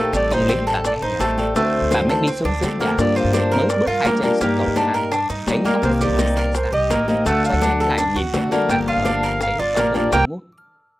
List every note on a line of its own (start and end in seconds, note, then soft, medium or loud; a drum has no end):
0.00 0.12 A#1 medium
0.00 0.11 D#3 soft
0.00 0.30 A3 medium
0.00 0.13 A#3 soft
0.00 0.13 C4 medium
0.00 0.13 G4 medium
0.12 0.39 A1 medium
0.12 0.83 D#3 medium
0.12 0.83 G3 medium
0.12 0.84 C4 medium
0.12 0.84 G4 medium
0.12 0.31 D5 loud
0.12 high bongo medium
0.12 high conga soft
0.12 long guiro medium
0.12 maracas medium
0.31 0.49 D#4 medium
0.31 0.66 C5 medium
0.31 high bongo soft
0.31 high conga soft
0.31 maracas medium
0.40 0.99 A1 medium
0.48 0.66 C4 medium
0.48 high bongo medium
0.48 high conga medium
0.48 short guiro medium
0.48 maracas medium
0.67 1.01 A4 medium
0.67 high bongo soft
0.67 short guiro medium
0.67 maracas soft
0.84 0.94 D5 medium
0.84 muted steel-string acoustic guitar stroke medium
0.84 high bongo medium
0.84 high conga soft
0.84 long guiro medium
0.84 maracas medium
1.02 1.19 A1 medium
1.02 1.20 D#4 medium
1.02 1.41 C5 medium
1.02 high bongo soft
1.02 high conga soft
1.19 1.54 A1 medium
1.19 1.37 D#3 soft
1.19 1.37 G3 soft
1.19 1.55 A3 medium
1.19 1.38 C4 soft
1.19 1.36 G4 soft
1.19 high bongo medium
1.19 low bongo medium
1.19 high conga medium
1.19 short guiro medium
1.19 maracas medium
1.38 1.55 G3 soft
1.38 1.55 C4 medium
1.38 1.55 G4 medium
1.38 1.55 A4 medium
1.38 high conga medium
1.38 short guiro medium
1.38 maracas soft
1.55 1.81 D2 medium
1.55 2.25 D3 medium
1.55 2.26 A3 medium
1.55 1.90 A3 medium
1.55 2.26 C4 medium
1.55 2.26 F#4 medium
1.55 2.58 C5 medium
1.55 high bongo medium
1.55 high conga soft
1.55 long guiro medium
1.55 maracas medium
1.74 high bongo soft
1.74 high conga soft
1.82 2.41 D2 medium
1.91 2.09 C4 medium
1.91 high bongo medium
1.91 high conga medium
1.91 short guiro medium
1.91 maracas medium
2.09 2.27 A4 medium
2.09 short guiro medium
2.09 maracas soft
2.27 2.45 C4 medium
2.27 muted steel-string acoustic guitar stroke medium
2.27 high bongo medium
2.27 high conga soft
2.27 long guiro medium
2.27 maracas medium
2.45 2.62 D2 medium
2.45 2.79 D4 medium
2.45 high bongo medium
2.45 high conga soft
2.62 2.80 D3 soft
2.62 2.96 D3 medium
2.62 2.80 A3 soft
2.62 2.79 C4 soft
2.62 2.78 F#4 soft
2.62 low bongo medium
2.62 high conga medium
2.62 short guiro medium
2.62 maracas medium
2.79 2.98 A3 soft
2.79 2.98 A#3 medium
2.79 2.97 C4 medium
2.79 2.97 F#4 medium
2.79 low bongo medium
2.79 high conga medium
2.79 short guiro medium
2.79 maracas soft
2.97 3.23 G2 medium
2.97 3.68 D3 medium
2.97 3.68 F3 medium
2.97 3.69 A#3 medium
2.97 3.69 D4 medium
2.97 3.70 G4 medium
2.97 3.18 D5 medium
2.97 high bongo medium
2.97 long guiro medium
2.97 maracas medium
3.16 3.33 F4 medium
3.16 3.71 C5 medium
3.16 high bongo soft
3.16 maracas medium
3.24 3.84 G2 medium
3.33 3.51 D4 medium
3.33 high bongo medium
3.33 high conga medium
3.33 short guiro medium
3.33 maracas medium
3.51 3.86 A#4 medium
3.51 high bongo soft
3.51 high conga soft
3.51 short guiro medium
3.51 maracas soft
3.69 3.88 D5 medium
3.69 muted steel-string acoustic guitar stroke medium
3.69 high bongo medium
3.69 high conga soft
3.69 long guiro medium
3.69 maracas medium
3.87 4.04 G2 medium
3.87 4.05 F4 medium
3.87 4.22 A#4 medium
3.87 high bongo soft
3.87 high conga soft
4.05 4.22 F3 soft
4.05 4.39 G3 medium
4.05 4.39 A#3 medium
4.05 4.22 A#3 soft
4.05 4.22 D4 soft
4.05 4.21 G4 soft
4.05 high bongo medium
4.05 low bongo medium
4.05 high conga medium
4.05 short guiro medium
4.05 maracas medium
4.22 4.40 F3 soft
4.22 4.40 A#3 medium
4.22 4.40 D4 soft
4.22 4.40 G4 medium
4.22 4.39 A#4 medium
4.22 high conga medium
4.22 short guiro medium
4.22 maracas soft
4.40 4.66 G2 loud
4.40 5.11 G3 medium
4.40 4.75 A#3 medium
4.40 5.12 A#3 medium
4.40 5.12 D#4 medium
4.40 4.57 G4 medium
4.40 5.12 G4 medium
4.40 high bongo medium
4.40 high conga soft
4.40 long guiro medium
4.40 maracas medium
4.58 5.08 G4 medium
4.58 high bongo soft
4.58 high conga soft
4.67 5.27 G2 medium
4.76 4.94 D4 medium
4.76 high bongo medium
4.76 high conga medium
4.76 short guiro medium
4.76 maracas medium
4.94 5.12 A#4 medium
4.94 short guiro medium
4.94 maracas soft
5.11 5.29 D4 medium
5.11 muted steel-string acoustic guitar stroke medium
5.11 high bongo medium
5.11 high conga soft
5.11 long guiro medium
5.11 maracas medium
5.29 5.46 G2 medium
5.29 5.64 D#4 medium
5.29 high bongo soft
5.29 high conga soft
5.29 maracas medium
5.47 5.64 G3 soft
5.47 5.81 G3 medium
5.47 5.64 A#3 soft
5.47 5.64 D#4 soft
5.47 5.63 G4 soft
5.47 high bongo medium
5.47 low bongo medium
5.47 high conga medium
5.47 short guiro medium
5.47 maracas medium
5.64 5.82 G3 soft
5.64 5.82 A#3 medium
5.64 6.00 A#3 medium
5.64 5.82 D#4 medium
5.64 5.82 G4 medium
5.64 high bongo soft
5.64 high conga medium
5.64 short guiro medium
5.64 maracas soft
5.82 6.09 C2 loud
5.82 6.53 C3 medium
5.82 6.53 D#3 medium
5.82 6.53 A#3 medium
5.82 6.54 C4 medium
5.82 6.54 G4 medium
5.82 5.92 C5 medium
5.82 high bongo medium
5.82 high conga soft
5.82 long guiro medium
5.82 maracas medium
6.01 6.19 G4 medium
6.01 6.57 D5 medium
6.01 high bongo soft
6.01 maracas medium
6.09 6.69 C2 medium
6.18 6.36 D#4 medium
6.18 high bongo medium
6.18 high conga medium
6.18 short guiro medium
6.18 maracas medium
6.36 6.72 A#4 medium
6.36 high bongo soft
6.36 high conga soft
6.36 short guiro medium
6.36 maracas soft
6.54 6.73 C5 medium
6.54 muted steel-string acoustic guitar stroke medium
6.54 high bongo medium
6.54 high conga soft
6.54 long guiro medium
6.54 maracas medium
6.72 6.89 C2 medium
6.72 6.90 G4 medium
6.72 7.06 D#5 medium
6.72 high bongo soft
6.72 high conga soft
6.90 7.24 A1 medium
6.90 7.08 D#3 soft
6.90 7.08 A#3 soft
6.90 7.25 A#3 medium
6.90 7.07 C4 soft
6.90 7.07 G4 soft
6.90 high bongo medium
6.90 low bongo medium
6.90 high conga medium
6.90 short guiro medium
6.90 maracas medium
7.08 7.24 D#3 soft
7.08 7.25 A#3 medium
7.08 7.26 C4 medium
7.08 7.25 G4 medium
7.08 7.29 D#5 medium
7.08 high conga medium
7.08 short guiro medium
7.08 maracas soft
7.25 7.52 D2 medium
7.25 7.96 D3 medium
7.25 7.96 A3 medium
7.25 7.61 A3 medium
7.25 7.97 D4 medium
7.25 7.97 F#4 medium
7.25 7.45 F#5 loud
7.25 high bongo medium
7.25 high conga soft
7.25 long guiro medium
7.25 maracas medium
7.44 7.95 F#5 medium
7.44 high bongo soft
7.44 maracas medium
7.53 8.13 D2 medium
7.62 7.79 D4 medium
7.62 high bongo medium
7.62 high conga medium
7.62 short guiro medium
7.62 maracas medium
7.80 7.98 A4 medium
7.80 short guiro medium
7.80 maracas soft
7.97 8.15 D4 medium
7.97 muted steel-string acoustic guitar stroke medium
7.97 high bongo medium
7.97 high conga soft
7.97 long guiro medium
7.97 maracas medium
8.16 8.33 D2 medium
8.16 8.51 F#4 medium
8.16 high bongo soft
8.16 high conga soft
8.33 8.51 D3 soft
8.33 8.68 D3 medium
8.33 8.51 A3 soft
8.33 8.51 D4 soft
8.33 8.50 F#4 soft
8.33 high bongo medium
8.33 low bongo medium
8.33 high conga medium
8.33 short guiro medium
8.33 maracas medium
8.51 8.69 A3 soft
8.51 8.87 A#3 medium
8.51 8.69 D4 medium
8.51 8.69 F#4 medium
8.51 high bongo soft
8.51 high conga medium
8.51 short guiro medium
8.51 maracas soft
8.69 8.95 G1 loud
8.69 9.39 D3 medium
8.69 9.40 F3 medium
8.69 9.41 A#3 medium
8.69 9.40 D4 medium
8.69 9.41 G4 medium
8.69 8.78 G5 loud
8.69 high bongo medium
8.69 high conga soft
8.69 long guiro medium
8.69 maracas medium
8.87 9.05 F4 medium
8.87 9.38 F5 loud
8.87 high bongo soft
8.96 9.56 G1 medium
9.05 9.23 D4 medium
9.05 high bongo medium
9.05 high conga medium
9.05 short guiro medium
9.05 maracas medium
9.23 9.58 A#4 medium
9.23 high bongo soft
9.23 high conga soft
9.23 short guiro medium
9.23 maracas soft
9.41 9.61 F5 medium
9.41 muted steel-string acoustic guitar stroke medium
9.41 high bongo medium
9.41 high conga soft
9.41 long guiro medium
9.41 maracas medium
9.58 9.76 G1 medium
9.58 9.77 F4 medium
9.58 9.95 D5 medium
9.58 high bongo soft
9.58 high conga soft
9.76 10.11 A#1 medium
9.76 9.94 F3 soft
9.76 9.94 A#3 soft
9.76 10.12 A#3 medium
9.76 9.94 D4 soft
9.76 9.93 G4 soft
9.76 high bongo medium
9.76 low bongo medium
9.76 high conga medium
9.76 short guiro medium
9.76 maracas medium
9.94 10.12 F3 soft
9.94 10.12 A#3 medium
9.94 10.12 D4 medium
9.94 10.12 G4 medium
9.94 10.12 D5 medium
9.94 high conga medium
9.94 short guiro medium
9.94 maracas soft
10.12 10.25 C2 medium
10.12 10.25 C3 medium
10.12 10.25 D#3 medium
10.12 10.25 A#3 medium
10.12 10.25 C4 medium
10.12 10.25 G4 medium
10.12 10.25 G5 loud
10.12 high bongo medium
10.12 high conga soft
10.12 long guiro medium
10.12 maracas medium